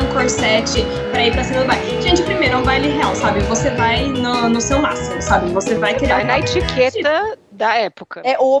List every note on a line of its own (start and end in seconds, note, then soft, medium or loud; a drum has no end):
0.00 0.29 C#2 loud
0.00 0.38 C#3 loud
0.00 0.37 G#3 loud
0.00 0.20 C#4 loud
0.00 0.18 E4 loud
0.00 0.18 G#4 loud
0.00 0.19 B4 medium
0.00 kick loud
0.00 ride loud
0.19 0.38 C#4 medium
0.19 0.37 E4 medium
0.19 0.38 G#4 medium
0.19 0.38 A4 medium
0.19 ride medium
0.38 0.45 E2 loud
0.38 0.57 G#3 medium
0.38 0.56 C#4 medium
0.38 0.56 E4 medium
0.38 0.55 G#4 medium
0.38 0.56 B4 medium
0.38 snare loud
0.38 ride loud
0.48 0.55 B2 medium
0.56 0.86 E2 loud
0.56 0.95 C#3 medium
0.56 0.75 G#3 medium
0.56 0.76 C#4 medium
0.56 0.76 E4 medium
0.56 0.76 G#4 medium
0.56 0.75 C#5 medium
0.56 ride medium
0.75 1.12 G#3 medium
0.75 0.96 C#4 medium
0.75 0.94 E4 medium
0.75 0.94 G#4 medium
0.75 1.13 B4 medium
0.75 kick loud
0.75 ride loud
0.95 1.02 C#2 medium
0.95 1.13 C#4 medium
0.95 1.12 E4 medium
0.95 1.13 G#4 medium
0.95 ride medium
1.12 1.28 F#2 loud
1.12 1.31 C#3 medium
1.12 1.31 G#3 loud
1.12 1.31 C#4 loud
1.12 1.31 E4 medium
1.12 1.32 G#4 loud
1.12 1.31 A4 medium
1.12 ride medium
1.31 1.62 B1 loud
1.31 1.75 B2 loud
1.31 1.70 D#3 loud
1.31 1.51 F#3 loud
1.31 1.51 B3 loud
1.31 1.50 D#4 loud
1.31 1.69 F#4 loud
1.31 1.50 A4 loud
1.31 kick loud
1.31 ride loud
1.50 1.70 F#3 medium
1.50 1.70 B3 medium
1.50 1.71 D#4 medium
1.50 1.72 A4 medium
1.50 ride medium
1.70 1.78 D#2 loud
1.70 1.89 F#3 medium
1.70 1.90 B3 medium
1.70 1.89 D#4 medium
1.70 1.89 A4 medium
1.70 1.88 A4 medium
1.70 snare loud
1.70 ride loud
1.80 1.87 G#2 medium
1.88 2.18 D#2 loud
1.88 2.28 B2 medium
1.88 2.28 D#3 medium
1.88 2.08 F#3 medium
1.88 2.09 B3 medium
1.88 2.10 D#4 medium
1.88 2.09 A4 medium
1.88 2.26 B4 medium
1.88 snare soft
1.88 ride medium
2.08 2.29 F#3 medium
2.08 2.29 B3 medium
2.08 2.28 D#4 medium
2.08 2.26 A4 medium
2.08 kick loud
2.08 ride loud
2.26 2.34 B1 medium
2.26 2.47 F#3 medium
2.26 2.48 B3 medium
2.26 2.48 D#4 medium
2.26 2.47 A4 medium
2.26 2.45 D#5 medium
2.26 ride medium
2.45 2.60 B2 loud
2.45 2.64 B2 medium
2.45 2.64 D#3 loud
2.45 2.64 F#3 loud
2.45 2.65 B3 loud
2.45 2.65 D#4 loud
2.45 2.65 A4 loud
2.45 2.82 B4 medium
2.45 ride medium
2.64 2.93 B1 loud
2.64 3.03 B2 loud
2.64 3.03 D#3 medium
2.64 2.83 F#3 loud
2.64 2.83 B3 loud
2.64 2.82 D#4 loud
2.64 2.81 A4 loud
2.64 kick loud
2.64 ride loud
2.82 3.01 F#3 medium
2.82 3.02 B3 medium
2.82 3.02 D#4 medium
2.82 3.02 A4 medium
2.82 ride medium
3.02 3.09 D#2 loud
3.02 3.20 F#3 medium
3.02 3.19 B3 medium
3.02 3.19 D#4 medium
3.02 3.18 A4 medium
3.02 3.20 B4 medium
3.02 snare loud
3.02 ride loud
3.13 3.19 G#2 medium
3.19 3.51 D#2 loud
3.19 3.59 B2 medium
3.19 3.58 D#3 medium
3.19 3.38 F#3 medium
3.19 3.38 B3 medium
3.19 3.39 D#4 medium
3.19 3.40 A4 medium
3.19 3.40 C#5 medium
3.19 snare soft
3.19 ride medium
3.39 3.58 F#3 medium
3.39 3.58 B3 medium
3.39 3.58 D#4 medium
3.39 3.57 A4 medium
3.39 3.78 B4 medium
3.39 kick loud
3.39 snare medium
3.58 3.67 B1 medium
3.58 3.75 F#3 medium
3.58 3.76 B3 medium
3.58 3.77 D#4 medium
3.58 3.77 A4 medium
3.58 mid tom medium
3.76 3.93 D#2 loud
3.76 3.94 B2 medium
3.76 3.95 D#3 loud
3.76 3.95 F#3 loud
3.76 3.95 B3 loud
3.76 3.95 D#4 loud
3.76 3.95 A4 loud
3.76 3.97 A4 medium
3.76 floor tom loud
3.96 5.29 E2 medium
3.96 4.06 E2 medium
3.96 4.14 D#5 medium
3.96 kick loud
3.96 closed hi-hat medium
4.06 4.20 G#2 medium
4.15 4.34 B4 medium
4.15 snare soft
4.15 closed hi-hat medium
4.33 5.66 E3 medium
4.33 4.72 G#4 medium
4.33 snare loud
4.33 closed hi-hat medium
4.43 4.50 E3 medium
4.54 5.10 D#4 medium
4.54 closed hi-hat medium
4.63 4.77 B1 medium
4.71 6.06 G#4 medium
4.71 4.91 D#5 medium
4.71 kick loud
4.71 closed hi-hat medium
4.91 5.28 B2 medium
4.91 6.24 B3 medium
4.91 5.27 B4 medium
4.91 closed hi-hat medium
5.00 5.07 D#2 medium
5.11 5.32 D#4 medium
5.11 closed hi-hat medium
5.19 5.26 E2 loud
5.27 6.58 E2 medium
5.27 5.39 E2 medium
5.27 5.47 D#5 loud
5.27 kick loud
5.27 closed hi-hat loud
5.39 5.53 G#2 medium
5.47 5.66 E5 medium
5.47 closed hi-hat medium
5.66 6.60 E3 medium
5.66 6.04 B4 medium
5.66 snare loud
5.66 closed hi-hat medium
5.77 5.83 E3 medium
5.85 6.43 D#4 medium
5.85 closed hi-hat medium
5.96 6.10 B1 medium
6.04 6.59 G#4 medium
6.04 6.42 D#5 medium
6.04 kick loud
6.04 snare medium
6.23 6.61 B2 medium
6.23 6.33 A3 medium
6.23 mid tom medium
6.33 6.41 D#2 medium
6.33 6.61 B3 medium
6.42 6.60 D#4 medium
6.42 6.61 B4 medium
6.42 floor tom loud
6.52 6.59 E2 loud
6.60 6.77 E2 medium
6.60 6.79 E2 medium
6.60 6.78 E3 medium
6.60 6.78 B3 medium
6.60 6.78 D#4 medium
6.60 6.79 E4 medium
6.60 kick loud
6.60 crash medium
6.64 6.79 G#4 medium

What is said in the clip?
um corsete para ir pra cena do baile. Gente, primeiro, é um baile real, sabe? Você vai no, no seu máximo, sabe? Você vai Você querer. Vai na etiqueta da época. É o